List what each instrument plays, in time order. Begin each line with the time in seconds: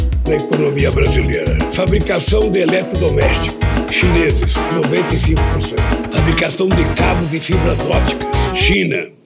0.13 kick
0.25 reed electric piano B3 D#4 E4 F#4, closed hi-hat
0.33 reed electric piano G#4
0.39 closed hi-hat
0.53 snare, closed hi-hat
0.66 snare
0.79 fingered electric bass E2, open hi-hat
0.92 fingered electric bass D2, kick, closed hi-hat
1.06 fingered electric bass C#2, reed electric piano B3 D#4 E4 G#4, kick, closed hi-hat
1.20 snare
1.33 closed hi-hat
1.46 fingered electric bass D#2, kick, snare, closed hi-hat
1.59 reed electric piano B3 D#4 E4 G#4, snare, closed hi-hat
1.74 muted fingered electric bass stroke, closed hi-hat
1.87 fingered electric bass D#2, kick, closed hi-hat
2.00 snare, closed hi-hat
2.14 closed hi-hat
2.28 kick
2.40 reed electric piano B3 D#4 E4 F#4, closed hi-hat
2.55 closed hi-hat
2.68 reed electric piano C#5 F#5, snare, closed hi-hat
2.81 reed electric piano B4 E5, snare
2.95 fingered electric bass E2, reed electric piano G#4 C#5, open hi-hat
3.08 fingered electric bass G1, reed electric piano F#4 B4, closed hi-hat
3.21 fingered electric bass F#1, overdriven electric guitar E3 A#3 D#4 G#4, reed electric piano A#3 D#4 E4 G#4, kick, closed hi-hat
3.35 muted overdriven electric guitar stroke, snare
3.48 muted overdriven electric guitar stroke, closed hi-hat
3.62 fingered electric bass G#1, overdriven electric guitar E3 A#3 D#4 G#4, kick, snare, closed hi-hat
3.75 reed electric piano A#3 D#4 E4 G#4, muted overdriven electric guitar stroke, snare, closed hi-hat
3.88 muted overdriven electric guitar stroke, muted fingered electric bass stroke, closed hi-hat
4.02 fingered electric bass G#1, overdriven electric guitar E3 A#3 D#4 A#4, kick, snare, closed hi-hat
4.16 muted overdriven electric guitar stroke, closed hi-hat
4.30 kick, closed hi-hat
4.42 muted overdriven electric guitar stroke, kick
4.55 overdriven electric guitar E3 A#3 D#4 G#4, reed electric piano A#3 D#4 E4 G#4, closed hi-hat
4.70 muted overdriven electric guitar stroke, closed hi-hat
4.83 muted overdriven electric guitar stroke, snare, closed hi-hat
4.96 overdriven electric guitar E3 A#3 D#4 G#4, snare
5.10 fingered electric bass A#1, muted overdriven electric guitar stroke, open hi-hat
5.24 fingered electric bass G1, muted overdriven electric guitar stroke, kick, closed hi-hat
5.36 fingered electric bass F#1, overdriven electric guitar E3 A#3 D#4 G#4, reed electric piano A#3 D#4 E4 G#4, kick, closed hi-hat
5.50 muted overdriven electric guitar stroke, snare, closed hi-hat
5.64 muted overdriven electric guitar stroke, closed hi-hat
5.78 fingered electric bass G#1, overdriven electric guitar E3 A#3 D#4 G#4, kick, snare, closed hi-hat
5.90 reed electric piano A#3 D#4 E4 G#4, muted overdriven electric guitar stroke, snare, closed hi-hat
6.04 muted overdriven electric guitar stroke, muted fingered electric bass stroke
6.18 fingered electric bass G#1, overdriven electric guitar E3 A#3 D#4 G#4, kick, closed hi-hat
6.31 muted overdriven electric guitar stroke, snare, closed hi-hat
6.71 fingered electric bass F#1, overdriven electric guitar E3 A#3 D#4 A#4, reed electric piano D#4 E4 G#4, kick, snare, crash
6.77 reed electric piano A#3
6.98 fingered electric bass F#1, overdriven electric guitar E3 A#3 D#4 G#4, reed electric piano D#4 E4 G#4, kick, snare, crash
7.04 reed electric piano A#3
7.52 fingered electric bass G#1, overdriven electric guitar F#3 B3 D#4 G#4, reed electric piano B3 D#4 F#4 A#4, kick, closed hi-hat, crash
7.66 muted overdriven electric guitar stroke, snare
7.79 reed electric piano B3 D#4 F#4 C#5, muted overdriven electric guitar stroke, closed hi-hat
7.93 fingered electric bass B1, overdriven electric guitar F#3 B3 D#4 G#4, kick, snare, closed hi-hat
8.06 analog synth lead G#4, muted overdriven electric guitar stroke, snare, closed hi-hat
8.19 analog synth lead G#4, muted fingered electric bass stroke, muted overdriven electric guitar stroke, closed hi-hat
8.33 fingered electric bass B1, overdriven electric guitar F#3 B3 D#4 A#4, kick, snare, closed hi-hat
8.47 analog synth lead F#4, muted overdriven electric guitar stroke, closed hi-hat
8.61 analog synth lead G#4, kick, closed hi-hat